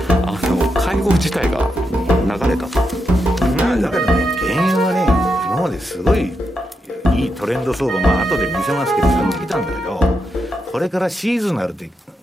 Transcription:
0.09 bombo rim, bombo low, cowbell, djembe slap, djembe bass, low conga
0.26 bombo rim
0.43 cowbell, djembe slap, djembe tone, high conga
0.59 bombo rim, djembe slap, djembe tone
0.75 bombo rim, cowbell, djembe tone, djembe bass
0.93 cowbell, high conga, djembe tone
1.09 bombo rim, bombo low, djembe slap, djembe tone, low conga
1.26 cowbell
1.43 djembe slap, high conga, djembe bass
1.59 cowbell, djembe slap, high conga, djembe tone
1.76 bombo rim, djembe tone
1.92 cowbell, high conga, djembe tone
2.09 bombo rim, bombo low, cowbell, djembe slap, high conga, djembe tone, djembe bass, low conga
2.26 bombo rim, djembe slap
2.43 cowbell, high conga, djembe tone
2.58 bombo rim, djembe slap
2.75 bombo rim, cowbell, djembe tone, high conga, djembe bass
2.93 cowbell, high conga
3.08 bombo rim, bombo low, djembe slap, djembe tone, low conga
3.26 bombo rim, cowbell, djembe tone
3.42 bombo rim, high conga, djembe bass
3.59 cowbell, djembe slap
3.75 djembe tone
3.92 D#5, cowbell, high conga
4.08 bombo rim, bombo low, cowbell, djembe slap, high conga, low conga, djembe bass
4.41 cowbell, djembe slap, djembe tone, high conga
4.57 C#5, bombo rim, djembe slap
4.73 A#4, cowbell, djembe slap
4.90 G#4, bombo rim, cowbell, high conga
5.08 F#4, bombo rim, bombo low, djembe slap, djembe tone, high conga, djembe bass, low conga
5.25 cowbell
5.56 bombo rim, cowbell, djembe slap
5.73 djembe slap, djembe tone
5.91 cowbell
6.06 bombo rim, bombo low, cowbell, djembe slap, high conga, djembe bass, low conga
6.39 cowbell, djembe slap, djembe tone, high conga
6.56 bombo rim, djembe slap
6.90 bombo rim, cowbell, high conga
7.05 bombo rim, bombo low, djembe slap, high conga, djembe tone, low conga, djembe bass
7.22 cowbell
7.55 bombo rim, cowbell, djembe slap
7.71 djembe slap, djembe tone
7.88 D#5, cowbell
8.03 bombo rim, bombo low, cowbell, djembe slap, high conga, djembe bass, low conga
8.37 cowbell, djembe slap, djembe tone
8.54 C#5, bombo rim, djembe slap
8.70 A#4, cowbell, djembe slap
8.86 G#4, bombo rim, cowbell, high conga
9.03 bombo rim, bombo low, djembe slap, high conga, djembe tone, low conga, djembe bass
9.20 A#4, cowbell
9.37 G#4
9.52 A#4, bombo rim, cowbell, djembe slap
9.69 djembe slap, djembe tone
9.86 cowbell
10.01 bombo rim, bombo low, cowbell, djembe slap, high conga, low conga, djembe bass
10.18 djembe slap, high conga
10.34 cowbell, djembe tone
10.51 bombo rim, djembe slap
10.67 cowbell

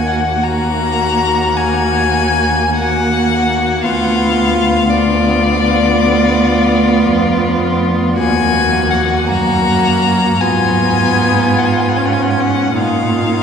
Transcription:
Already playing: D#2 A#3 F#4
0.07 F#5
0.43 A#3 F#4 A#5
1.57 G#5
2.73 A#3 F#4 F#5
3.83 D2 B3 F4 F5
4.90 B3 F4 D5
7.10 F2
8.18 D#2 A#3 F#4 G#5
8.91 F#5
9.28 F#2 A#3 F#4 A#5
10.41 G#2 B3 F4 G#5
11.58 F#5
11.65 G#5
11.73 F#5
11.81 G#5
11.89 F#5
11.96 C#4 G#5
12.06 F#5
12.13 G#5
12.22 F#5
12.31 G#5
12.40 F#5
12.76 A#2 D#4 F4 F5

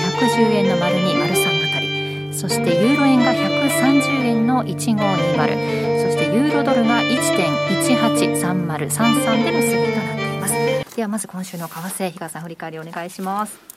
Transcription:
Already playing: G2 D3 A4 A5
0.16 A#4 A#5
0.32 A#3 A#4
0.65 C4 C5
0.82 D4 D5
0.89 C5
0.95 D4 D5
1.15 F4 F5
1.32 G4 G5
2.34 G2 D3
2.49 A#3 A#4
2.67 C4 C5
2.82 D4 D5
3.17 E4 E5
3.34 D4 D5
3.41 E4
3.48 D4
3.67 E4 E5
3.82 D4 D5
3.99 C4
4.16 A#3 A#4
4.98 D4 D5 E5
5.17 C4 C5
5.33 A#3 A#4
5.43 A3
5.50 A#3
5.67 A3 A4
5.84 A#3 A#4
6.17 D4 D5
6.35 G2 D3
6.50 A#3 A#4
6.67 C4 C5
6.84 D4 D5
7.16 E4 E5
7.33 D4 D5
7.66 E4 E5
7.83 D4 D5
8.16 A#3 A#4
9.00 D4 D5
9.16 C4 C5
9.32 A#3 A#4
9.40 A4
9.47 A#3 A#4
9.67 A#3 A#4
9.82 A3 A4
10.00 A3
10.17 G3 G4
10.33 G2 D3
10.49 A#3 A#4
10.66 C4 C5

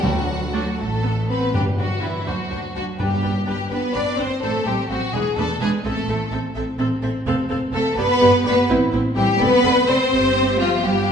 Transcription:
0.02 D2 D3 F#3 F#4 F#5
0.53 F#3 A3 D4 F#4
0.78 A1 A3 A4
1.03 B3
1.28 B3 C4 B4
1.53 G2 G3 D4 G4 B4 G5
1.78 G2 F#3 D4 F#4 B4 G5
2.02 G2 E3 D4 E4 B4 G5
2.26 D2 F#3 D4 F#4 C5 A5
2.50 D2 D4 C5 A5
2.75 D2 F#3 D4 F#4 C5 A5
2.99 G1 G2 G3 D4 G4 B4 G5
3.23 G1 D4 B4 G5
3.46 G1 G3 D4 G4 B4 G5
3.70 G1 B3 D4 B4 G5
3.94 G1 D4 B4 D5 G5
4.18 G1 C4 D4 B4 C5 G5
4.42 A1 A3 C4 A4 C5 E5
4.65 A1 G3 C4 G4 C5 E5
4.89 A1 F#3 C4 F#4 C5 E5
5.13 E1 G#3 D4 G#4 B4 E5
5.37 E1 A3 D4 A4 B4 E5
5.60 E1 G#3 D4 G#4 B4 E5
5.84 A1 A3 C4 A4 E5
6.08 A1 C4 A4 E5
6.31 A1 C4 A4 E5
6.55 A1 C4 A4 E5
6.79 A1 C4 A4 E5
7.02 A1 C4 A4 E5
7.26 F1 C4 A4 F5
7.50 F1 C4 A4 F5
7.73 F1 A3 C4 A4 F5
7.97 G1 B3 G4 B4 D5
8.21 G1 B3 G4 D5
8.44 G1 B3 G4 B4 D5
8.68 A1 C4 E4 C5
8.91 A1 C4 E4 C5
9.16 A1 G3 C4 E4 G4 C5
9.40 F1 B3 C4 A4 B4 D5
9.64 F1 C4 A4 D5
9.87 F1 C4 A4 C5 D5
10.12 G1 C4 G4 E5
10.60 F3 F4
10.85 G1 G3 B3 G4 F5

